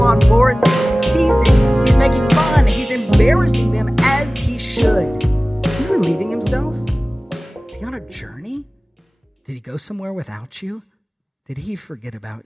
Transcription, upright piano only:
0, 0, Header, 1, 2, 480
1, 0, Start_track
1, 0, Key_signature, -5, "minor"
1, 0, Tempo, 833333
1, 1805, Time_signature, 4, 2, 24, 8
1, 7024, End_track
2, 0, Start_track
2, 0, Title_t, "Upright piano"
2, 0, Program_c, 0, 0
2, 0, Control_c, 0, 64, 127
2, 0, Note_on_c, 0, 48, 60
2, 0, Note_on_c, 0, 49, 54
2, 0, Note_on_c, 0, 56, 50
2, 0, Note_on_c, 0, 73, 85
2, 360, Note_on_c, 0, 72, 83
2, 376, Note_off_c, 0, 73, 0
2, 581, Note_off_c, 0, 49, 0
2, 582, Note_off_c, 0, 56, 0
2, 584, Note_off_c, 0, 48, 0
2, 743, Note_on_c, 0, 70, 88
2, 758, Note_off_c, 0, 72, 0
2, 842, Note_on_c, 0, 49, 56
2, 846, Note_on_c, 0, 56, 52
2, 849, Note_on_c, 0, 60, 61
2, 852, Control_c, 0, 64, 0
2, 956, Control_c, 0, 64, 127
2, 1539, Note_off_c, 0, 70, 0
2, 1541, Note_off_c, 0, 49, 0
2, 1543, Note_off_c, 0, 56, 0
2, 1544, Note_off_c, 0, 60, 0
2, 1777, Note_on_c, 0, 56, 64
2, 1795, Note_on_c, 0, 60, 67
2, 1812, Control_c, 0, 64, 0
2, 1815, Note_on_c, 0, 61, 58
2, 1833, Note_on_c, 0, 65, 77
2, 1917, Control_c, 0, 64, 127
2, 2732, Note_off_c, 0, 56, 0
2, 2741, Note_off_c, 0, 60, 0
2, 2745, Note_on_c, 0, 58, 77
2, 2751, Note_off_c, 0, 61, 0
2, 2760, Note_off_c, 0, 65, 0
2, 2763, Note_on_c, 0, 61, 64
2, 2774, Control_c, 0, 64, 0
2, 2783, Note_on_c, 0, 63, 76
2, 2802, Note_on_c, 0, 66, 83
2, 2883, Control_c, 0, 64, 127
2, 3226, Note_off_c, 0, 58, 0
2, 3235, Note_off_c, 0, 61, 0
2, 3245, Note_off_c, 0, 63, 0
2, 3245, Note_on_c, 0, 73, 61
2, 3248, Note_on_c, 0, 68, 42
2, 3254, Note_off_c, 0, 66, 0
2, 3382, Note_off_c, 0, 73, 0
2, 3383, Note_off_c, 0, 68, 0
2, 3393, Note_on_c, 0, 70, 70
2, 3397, Note_on_c, 0, 65, 53
2, 3482, Note_off_c, 0, 70, 0
2, 3484, Note_off_c, 0, 65, 0
2, 3484, Note_on_c, 0, 66, 63
2, 3489, Note_on_c, 0, 61, 61
2, 3621, Note_off_c, 0, 66, 0
2, 3624, Note_off_c, 0, 61, 0
2, 3627, Note_on_c, 0, 63, 58
2, 3632, Note_on_c, 0, 58, 53
2, 3698, Note_on_c, 0, 56, 65
2, 3719, Note_on_c, 0, 60, 60
2, 3733, Control_c, 0, 64, 0
2, 3736, Note_on_c, 0, 61, 60
2, 3755, Note_on_c, 0, 65, 74
2, 3838, Control_c, 0, 64, 127
2, 3856, Note_off_c, 0, 63, 0
2, 3859, Note_off_c, 0, 58, 0
2, 4208, Note_on_c, 0, 73, 60
2, 4211, Note_off_c, 0, 65, 0
2, 4212, Note_on_c, 0, 68, 45
2, 4344, Note_off_c, 0, 73, 0
2, 4345, Note_off_c, 0, 68, 0
2, 4353, Note_on_c, 0, 72, 67
2, 4358, Note_on_c, 0, 65, 55
2, 4442, Note_off_c, 0, 72, 0
2, 4445, Note_off_c, 0, 65, 0
2, 4448, Note_on_c, 0, 70, 64
2, 4453, Note_on_c, 0, 65, 52
2, 4584, Note_off_c, 0, 70, 0
2, 4586, Note_off_c, 0, 65, 0
2, 4594, Note_on_c, 0, 68, 58
2, 4597, Note_on_c, 0, 63, 57
2, 4652, Note_off_c, 0, 56, 0
2, 4660, Note_on_c, 0, 54, 74
2, 4663, Note_off_c, 0, 60, 0
2, 4672, Note_off_c, 0, 61, 0
2, 4678, Note_on_c, 0, 56, 64
2, 4692, Control_c, 0, 64, 0
2, 4697, Note_on_c, 0, 61, 68
2, 4715, Note_on_c, 0, 64, 65
2, 4745, Note_off_c, 0, 64, 0
2, 4751, Note_on_c, 0, 65, 83
2, 4790, Control_c, 0, 64, 127
2, 4820, Note_off_c, 0, 68, 0
2, 4821, Note_off_c, 0, 63, 0
2, 5158, Note_off_c, 0, 65, 0
2, 5162, Note_off_c, 0, 61, 0
2, 5165, Note_on_c, 0, 70, 58
2, 5167, Note_on_c, 0, 65, 39
2, 5302, Note_off_c, 0, 70, 0
2, 5303, Note_off_c, 0, 65, 0
2, 5314, Note_on_c, 0, 68, 67
2, 5317, Note_on_c, 0, 63, 51
2, 5401, Note_on_c, 0, 65, 65
2, 5403, Note_off_c, 0, 68, 0
2, 5405, Note_off_c, 0, 63, 0
2, 5405, Note_on_c, 0, 60, 56
2, 5540, Note_off_c, 0, 65, 0
2, 5542, Note_off_c, 0, 60, 0
2, 5550, Note_on_c, 0, 63, 53
2, 5554, Note_on_c, 0, 58, 47
2, 5613, Note_off_c, 0, 54, 0
2, 5622, Note_off_c, 0, 56, 0
2, 5652, Control_c, 0, 64, 0
2, 5778, Note_off_c, 0, 63, 0
2, 5780, Note_off_c, 0, 58, 0
2, 7024, End_track
0, 0, End_of_file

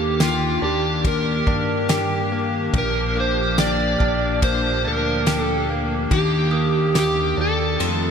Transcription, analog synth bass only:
0, 0, Header, 1, 2, 480
1, 0, Start_track
1, 0, Tempo, 845070
1, 1552, Time_signature, 4, 2, 24, 8
1, 4601, End_track
2, 0, Start_track
2, 0, Title_t, "Analog synth bass"
2, 0, Program_c, 0, 38
2, 0, Note_on_c, 0, 39, 102
2, 331, Note_off_c, 0, 39, 0
2, 352, Note_on_c, 0, 39, 94
2, 809, Note_off_c, 0, 39, 0
2, 835, Note_on_c, 0, 43, 92
2, 1531, Note_off_c, 0, 43, 0
2, 1554, Note_on_c, 0, 34, 105
2, 2251, Note_off_c, 0, 34, 0
2, 2274, Note_on_c, 0, 34, 105
2, 2756, Note_on_c, 0, 38, 83
2, 2765, Note_off_c, 0, 34, 0
2, 3452, Note_off_c, 0, 38, 0
2, 3471, Note_on_c, 0, 39, 101
2, 4169, Note_off_c, 0, 39, 0
2, 4190, Note_on_c, 0, 39, 105
2, 4419, Note_off_c, 0, 39, 0
2, 4432, Note_on_c, 0, 41, 96
2, 4601, Note_off_c, 0, 41, 0
2, 4601, End_track
0, 0, End_of_file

